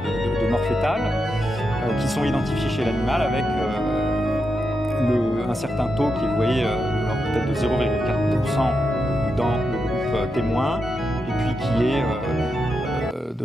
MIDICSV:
0, 0, Header, 1, 2, 480
1, 0, Start_track
1, 0, Key_signature, 4, "minor"
1, 0, Tempo, 616016
1, 38, Time_signature, 6, 3, 24, 8
1, 2438, Tempo, 640342
1, 4358, Tempo, 622407
1, 10081, End_track
2, 0, Start_track
2, 0, Title_t, "Pipe organ"
2, 0, Program_c, 0, 19
2, 38, Note_on_c, 0, 70, 73
2, 38, Note_on_c, 0, 82, 78
2, 39, Note_on_c, 0, 31, 68
2, 39, Note_on_c, 0, 43, 73
2, 187, Note_off_c, 0, 82, 0
2, 274, Note_on_c, 0, 73, 68
2, 378, Note_off_c, 0, 73, 0
2, 390, Note_on_c, 0, 75, 80
2, 496, Note_off_c, 0, 75, 0
2, 509, Note_on_c, 0, 76, 80
2, 655, Note_off_c, 0, 31, 0
2, 655, Note_off_c, 0, 43, 0
2, 655, Note_off_c, 0, 70, 0
2, 659, Note_off_c, 0, 76, 0
2, 751, Note_on_c, 0, 44, 75
2, 752, Note_on_c, 0, 78, 82
2, 753, Note_on_c, 0, 71, 72
2, 754, Note_on_c, 0, 32, 68
2, 856, Note_off_c, 0, 71, 0
2, 867, Note_on_c, 0, 73, 67
2, 901, Note_off_c, 0, 44, 0
2, 902, Note_off_c, 0, 32, 0
2, 973, Note_off_c, 0, 73, 0
2, 991, Note_on_c, 0, 33, 64
2, 992, Note_on_c, 0, 45, 65
2, 992, Note_on_c, 0, 71, 70
2, 1061, Note_off_c, 0, 78, 0
2, 1096, Note_off_c, 0, 71, 0
2, 1105, Note_on_c, 0, 80, 73
2, 1107, Note_on_c, 0, 69, 60
2, 1140, Note_off_c, 0, 33, 0
2, 1140, Note_off_c, 0, 45, 0
2, 1211, Note_off_c, 0, 80, 0
2, 1213, Note_off_c, 0, 69, 0
2, 1229, Note_on_c, 0, 47, 74
2, 1230, Note_on_c, 0, 81, 82
2, 1231, Note_on_c, 0, 68, 67
2, 1232, Note_on_c, 0, 35, 71
2, 1335, Note_off_c, 0, 68, 0
2, 1343, Note_on_c, 0, 66, 61
2, 1379, Note_off_c, 0, 47, 0
2, 1380, Note_off_c, 0, 81, 0
2, 1381, Note_off_c, 0, 35, 0
2, 1451, Note_off_c, 0, 66, 0
2, 1466, Note_on_c, 0, 56, 68
2, 1467, Note_on_c, 0, 37, 74
2, 1469, Note_on_c, 0, 49, 79
2, 1470, Note_on_c, 0, 64, 66
2, 1470, Note_on_c, 0, 80, 72
2, 1618, Note_off_c, 0, 37, 0
2, 1619, Note_off_c, 0, 49, 0
2, 1620, Note_off_c, 0, 64, 0
2, 1705, Note_on_c, 0, 28, 65
2, 1705, Note_on_c, 0, 63, 60
2, 1706, Note_on_c, 0, 40, 67
2, 1811, Note_off_c, 0, 28, 0
2, 1812, Note_off_c, 0, 40, 0
2, 1826, Note_on_c, 0, 30, 72
2, 1830, Note_on_c, 0, 42, 73
2, 1856, Note_off_c, 0, 63, 0
2, 1932, Note_off_c, 0, 30, 0
2, 1934, Note_off_c, 0, 42, 0
2, 1939, Note_on_c, 0, 64, 64
2, 1941, Note_on_c, 0, 32, 72
2, 1941, Note_on_c, 0, 44, 70
2, 2088, Note_off_c, 0, 56, 0
2, 2091, Note_off_c, 0, 80, 0
2, 2092, Note_off_c, 0, 64, 0
2, 2093, Note_off_c, 0, 44, 0
2, 2094, Note_off_c, 0, 32, 0
2, 2185, Note_on_c, 0, 33, 76
2, 2187, Note_on_c, 0, 57, 62
2, 2187, Note_on_c, 0, 66, 69
2, 2187, Note_on_c, 0, 78, 69
2, 2188, Note_on_c, 0, 45, 80
2, 2294, Note_off_c, 0, 57, 0
2, 2312, Note_on_c, 0, 59, 60
2, 2419, Note_off_c, 0, 59, 0
2, 2437, Note_on_c, 0, 61, 64
2, 2502, Note_off_c, 0, 33, 0
2, 2504, Note_off_c, 0, 45, 0
2, 2539, Note_off_c, 0, 61, 0
2, 2552, Note_on_c, 0, 59, 61
2, 2555, Note_on_c, 0, 35, 69
2, 2555, Note_on_c, 0, 47, 69
2, 2656, Note_off_c, 0, 59, 0
2, 2658, Note_off_c, 0, 35, 0
2, 2658, Note_off_c, 0, 47, 0
2, 2674, Note_on_c, 0, 57, 65
2, 2675, Note_on_c, 0, 49, 75
2, 2676, Note_on_c, 0, 37, 72
2, 2777, Note_off_c, 0, 57, 0
2, 2797, Note_on_c, 0, 56, 58
2, 2812, Note_off_c, 0, 66, 0
2, 2812, Note_off_c, 0, 78, 0
2, 2824, Note_off_c, 0, 37, 0
2, 2824, Note_off_c, 0, 49, 0
2, 2899, Note_off_c, 0, 56, 0
2, 2910, Note_on_c, 0, 44, 62
2, 2910, Note_on_c, 0, 75, 60
2, 2911, Note_on_c, 0, 32, 64
2, 2911, Note_on_c, 0, 60, 65
2, 2911, Note_on_c, 0, 63, 62
2, 3224, Note_off_c, 0, 60, 0
2, 3278, Note_on_c, 0, 61, 62
2, 3382, Note_off_c, 0, 61, 0
2, 3382, Note_off_c, 0, 63, 0
2, 3397, Note_on_c, 0, 63, 59
2, 3502, Note_off_c, 0, 63, 0
2, 3520, Note_on_c, 0, 64, 58
2, 3623, Note_off_c, 0, 64, 0
2, 3641, Note_on_c, 0, 63, 65
2, 3744, Note_off_c, 0, 63, 0
2, 3761, Note_on_c, 0, 61, 55
2, 3864, Note_off_c, 0, 61, 0
2, 3887, Note_on_c, 0, 60, 64
2, 3948, Note_off_c, 0, 44, 0
2, 3948, Note_off_c, 0, 75, 0
2, 3949, Note_off_c, 0, 32, 0
2, 3987, Note_off_c, 0, 60, 0
2, 4007, Note_on_c, 0, 56, 61
2, 4107, Note_off_c, 0, 56, 0
2, 4118, Note_on_c, 0, 54, 61
2, 4221, Note_off_c, 0, 54, 0
2, 4241, Note_on_c, 0, 52, 58
2, 4342, Note_off_c, 0, 52, 0
2, 4353, Note_on_c, 0, 76, 70
2, 4354, Note_on_c, 0, 44, 70
2, 4356, Note_on_c, 0, 32, 69
2, 4460, Note_off_c, 0, 44, 0
2, 4461, Note_off_c, 0, 32, 0
2, 4480, Note_on_c, 0, 33, 58
2, 4482, Note_on_c, 0, 45, 60
2, 4584, Note_off_c, 0, 33, 0
2, 4584, Note_off_c, 0, 45, 0
2, 4596, Note_on_c, 0, 47, 61
2, 4597, Note_on_c, 0, 35, 57
2, 4597, Note_on_c, 0, 61, 71
2, 4701, Note_off_c, 0, 47, 0
2, 4702, Note_off_c, 0, 35, 0
2, 4702, Note_off_c, 0, 61, 0
2, 4716, Note_on_c, 0, 33, 65
2, 4718, Note_on_c, 0, 45, 65
2, 4719, Note_on_c, 0, 63, 83
2, 4821, Note_off_c, 0, 33, 0
2, 4822, Note_off_c, 0, 45, 0
2, 4823, Note_off_c, 0, 63, 0
2, 4842, Note_on_c, 0, 32, 65
2, 4842, Note_on_c, 0, 44, 66
2, 4843, Note_on_c, 0, 64, 78
2, 4944, Note_off_c, 0, 32, 0
2, 4944, Note_off_c, 0, 44, 0
2, 4965, Note_on_c, 0, 47, 62
2, 4967, Note_on_c, 0, 35, 67
2, 4976, Note_off_c, 0, 76, 0
2, 4991, Note_off_c, 0, 64, 0
2, 5066, Note_off_c, 0, 35, 0
2, 5066, Note_off_c, 0, 47, 0
2, 5086, Note_on_c, 0, 66, 88
2, 5086, Note_on_c, 0, 78, 70
2, 5087, Note_on_c, 0, 33, 68
2, 5088, Note_on_c, 0, 45, 65
2, 5186, Note_off_c, 0, 33, 0
2, 5187, Note_off_c, 0, 45, 0
2, 5203, Note_on_c, 0, 44, 61
2, 5206, Note_on_c, 0, 32, 60
2, 5303, Note_off_c, 0, 44, 0
2, 5305, Note_off_c, 0, 32, 0
2, 5318, Note_on_c, 0, 45, 67
2, 5319, Note_on_c, 0, 33, 65
2, 5390, Note_off_c, 0, 66, 0
2, 5419, Note_off_c, 0, 45, 0
2, 5420, Note_off_c, 0, 33, 0
2, 5439, Note_on_c, 0, 37, 67
2, 5440, Note_on_c, 0, 49, 70
2, 5441, Note_on_c, 0, 68, 73
2, 5539, Note_off_c, 0, 37, 0
2, 5540, Note_off_c, 0, 49, 0
2, 5540, Note_off_c, 0, 68, 0
2, 5554, Note_on_c, 0, 69, 92
2, 5556, Note_on_c, 0, 39, 77
2, 5557, Note_on_c, 0, 51, 74
2, 5657, Note_off_c, 0, 39, 0
2, 5657, Note_off_c, 0, 51, 0
2, 5674, Note_on_c, 0, 37, 65
2, 5677, Note_on_c, 0, 49, 65
2, 5694, Note_off_c, 0, 78, 0
2, 5700, Note_off_c, 0, 69, 0
2, 5775, Note_off_c, 0, 37, 0
2, 5776, Note_off_c, 0, 49, 0
2, 5789, Note_on_c, 0, 68, 94
2, 5789, Note_on_c, 0, 75, 77
2, 5790, Note_on_c, 0, 36, 69
2, 5791, Note_on_c, 0, 48, 79
2, 6095, Note_off_c, 0, 68, 0
2, 6096, Note_off_c, 0, 36, 0
2, 6096, Note_off_c, 0, 48, 0
2, 6143, Note_on_c, 0, 66, 85
2, 6144, Note_on_c, 0, 45, 78
2, 6146, Note_on_c, 0, 33, 73
2, 6247, Note_off_c, 0, 45, 0
2, 6247, Note_off_c, 0, 66, 0
2, 6248, Note_off_c, 0, 33, 0
2, 6259, Note_on_c, 0, 44, 73
2, 6259, Note_on_c, 0, 63, 83
2, 6260, Note_on_c, 0, 32, 71
2, 6364, Note_off_c, 0, 44, 0
2, 6365, Note_off_c, 0, 32, 0
2, 6381, Note_on_c, 0, 48, 76
2, 6383, Note_on_c, 0, 36, 72
2, 6403, Note_off_c, 0, 75, 0
2, 6409, Note_off_c, 0, 63, 0
2, 6485, Note_off_c, 0, 48, 0
2, 6486, Note_off_c, 0, 36, 0
2, 6496, Note_on_c, 0, 37, 76
2, 6498, Note_on_c, 0, 49, 79
2, 6498, Note_on_c, 0, 61, 94
2, 6498, Note_on_c, 0, 76, 84
2, 6811, Note_off_c, 0, 37, 0
2, 6812, Note_off_c, 0, 49, 0
2, 6861, Note_on_c, 0, 35, 71
2, 6862, Note_on_c, 0, 47, 74
2, 6967, Note_off_c, 0, 35, 0
2, 6968, Note_off_c, 0, 47, 0
2, 6984, Note_on_c, 0, 45, 80
2, 6985, Note_on_c, 0, 33, 74
2, 7089, Note_off_c, 0, 45, 0
2, 7090, Note_off_c, 0, 33, 0
2, 7109, Note_on_c, 0, 32, 67
2, 7109, Note_on_c, 0, 44, 72
2, 7124, Note_off_c, 0, 61, 0
2, 7124, Note_off_c, 0, 76, 0
2, 7213, Note_off_c, 0, 32, 0
2, 7213, Note_off_c, 0, 44, 0
2, 7231, Note_on_c, 0, 66, 59
2, 7231, Note_on_c, 0, 75, 71
2, 7232, Note_on_c, 0, 47, 62
2, 7234, Note_on_c, 0, 35, 62
2, 7381, Note_off_c, 0, 47, 0
2, 7381, Note_off_c, 0, 75, 0
2, 7383, Note_off_c, 0, 35, 0
2, 7470, Note_on_c, 0, 71, 66
2, 7471, Note_on_c, 0, 33, 58
2, 7471, Note_on_c, 0, 45, 55
2, 7575, Note_off_c, 0, 71, 0
2, 7588, Note_on_c, 0, 73, 65
2, 7622, Note_off_c, 0, 33, 0
2, 7622, Note_off_c, 0, 45, 0
2, 7695, Note_off_c, 0, 73, 0
2, 7709, Note_on_c, 0, 42, 58
2, 7710, Note_on_c, 0, 75, 65
2, 7711, Note_on_c, 0, 30, 64
2, 7857, Note_off_c, 0, 66, 0
2, 7862, Note_off_c, 0, 42, 0
2, 7862, Note_off_c, 0, 75, 0
2, 7863, Note_off_c, 0, 30, 0
2, 7944, Note_on_c, 0, 32, 63
2, 7944, Note_on_c, 0, 44, 64
2, 7946, Note_on_c, 0, 64, 65
2, 7947, Note_on_c, 0, 76, 76
2, 8098, Note_off_c, 0, 32, 0
2, 8099, Note_off_c, 0, 44, 0
2, 8193, Note_on_c, 0, 45, 65
2, 8194, Note_on_c, 0, 33, 63
2, 8264, Note_off_c, 0, 76, 0
2, 8312, Note_on_c, 0, 78, 70
2, 8346, Note_off_c, 0, 33, 0
2, 8346, Note_off_c, 0, 45, 0
2, 8420, Note_off_c, 0, 78, 0
2, 8437, Note_on_c, 0, 35, 70
2, 8437, Note_on_c, 0, 80, 82
2, 8440, Note_on_c, 0, 47, 69
2, 8576, Note_off_c, 0, 64, 0
2, 8589, Note_off_c, 0, 35, 0
2, 8589, Note_off_c, 0, 80, 0
2, 8591, Note_off_c, 0, 47, 0
2, 8677, Note_on_c, 0, 33, 72
2, 8678, Note_on_c, 0, 78, 72
2, 8680, Note_on_c, 0, 63, 78
2, 8681, Note_on_c, 0, 45, 73
2, 8829, Note_off_c, 0, 33, 0
2, 8829, Note_off_c, 0, 78, 0
2, 8831, Note_off_c, 0, 45, 0
2, 8831, Note_off_c, 0, 63, 0
2, 8917, Note_on_c, 0, 35, 64
2, 8917, Note_on_c, 0, 76, 64
2, 8918, Note_on_c, 0, 47, 64
2, 8918, Note_on_c, 0, 61, 71
2, 9025, Note_off_c, 0, 61, 0
2, 9036, Note_on_c, 0, 63, 78
2, 9069, Note_off_c, 0, 35, 0
2, 9069, Note_off_c, 0, 76, 0
2, 9070, Note_off_c, 0, 47, 0
2, 9144, Note_off_c, 0, 63, 0
2, 9159, Note_on_c, 0, 49, 74
2, 9159, Note_on_c, 0, 64, 85
2, 9159, Note_on_c, 0, 81, 74
2, 9161, Note_on_c, 0, 37, 72
2, 9310, Note_off_c, 0, 81, 0
2, 9311, Note_off_c, 0, 37, 0
2, 9311, Note_off_c, 0, 49, 0
2, 9311, Note_off_c, 0, 64, 0
2, 9404, Note_on_c, 0, 51, 73
2, 9405, Note_on_c, 0, 80, 79
2, 9406, Note_on_c, 0, 39, 76
2, 9406, Note_on_c, 0, 66, 84
2, 9509, Note_off_c, 0, 80, 0
2, 9520, Note_on_c, 0, 78, 68
2, 9552, Note_off_c, 0, 51, 0
2, 9553, Note_off_c, 0, 39, 0
2, 9624, Note_off_c, 0, 78, 0
2, 9637, Note_on_c, 0, 35, 69
2, 9639, Note_on_c, 0, 81, 75
2, 9640, Note_on_c, 0, 47, 69
2, 9712, Note_off_c, 0, 66, 0
2, 9743, Note_off_c, 0, 81, 0
2, 9761, Note_on_c, 0, 68, 74
2, 9764, Note_on_c, 0, 80, 69
2, 9786, Note_off_c, 0, 35, 0
2, 9788, Note_off_c, 0, 47, 0
2, 9863, Note_off_c, 0, 68, 0
2, 9865, Note_off_c, 0, 80, 0
2, 9881, Note_on_c, 0, 37, 74
2, 9881, Note_on_c, 0, 49, 73
2, 9881, Note_on_c, 0, 78, 78
2, 9883, Note_on_c, 0, 69, 84
2, 9983, Note_off_c, 0, 78, 0
2, 10002, Note_on_c, 0, 76, 68
2, 10027, Note_off_c, 0, 49, 0
2, 10028, Note_off_c, 0, 37, 0
2, 10029, Note_off_c, 0, 69, 0
2, 10081, Note_off_c, 0, 76, 0
2, 10081, End_track
0, 0, End_of_file